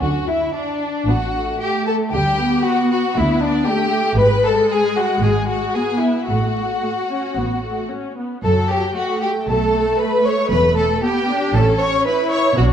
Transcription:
0.00 D2 D3 F#4 F#5
0.27 E4 E5
0.53 D4 D5
1.07 A1 A2 B3 F#4 F#5
1.34 A3
1.59 G4 G5
1.86 A4 A5
2.11 D2 D3 G3 G4 G5
2.38 B3
2.64 F#4 F#5
2.91 F#4 F#5
3.15 D2 D3 B3 E4 E5
3.41 D4 D5
3.66 A3 G4 G5
4.17 G#1 G#2 G#3 B4 B5
4.45 A4 A5
4.71 G#4 G#5
4.97 F#4 F#5
5.22 G#1 G#2 G#4 G#5
5.48 F#4 F#5
5.75 B3 G#4 G#5
6.00 E4 E5
6.27 A1 A2 A3 F#4 F#5
6.83 A3
7.10 C#4
7.36 A1 A2 B3
7.64 A3
7.91 C#4
8.17 B3
8.44 F#1 F#2 F#3 A4 A5
8.70 G4 G5
8.95 A3 F#4 F#5
9.22 G4 G5
9.47 B1 B2 A4 A5
9.99 B4 B5
10.25 C#5 C#6
10.50 E1 E2 B4 B5
10.76 A4 A5
11.03 B3 G4 G5
11.29 D4
11.54 A1 A2 C#4 A4 A5
11.79 C#5 C#6
12.06 E4 B4 B5
12.30 C#5 C#6
12.57 B1 B2 D4 F#4 F#5

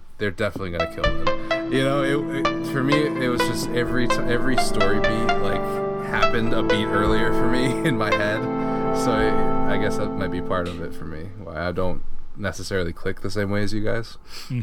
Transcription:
0.56 A1 B2 C3 E3 A3 E4
0.80 E5
1.04 D5
1.27 A1 C5
1.51 E5
2.09 G1
2.45 A1 D5
2.92 C5
3.40 B4
3.63 A1
4.10 C5
4.34 G1 D3 G3 G4
4.58 F5
4.81 E5
5.04 G1 D5
5.29 F5
6.22 B2 E3 A3 E4 A4 E5
6.70 B4
8.12 C3 E3 A3 C4 A4 C5

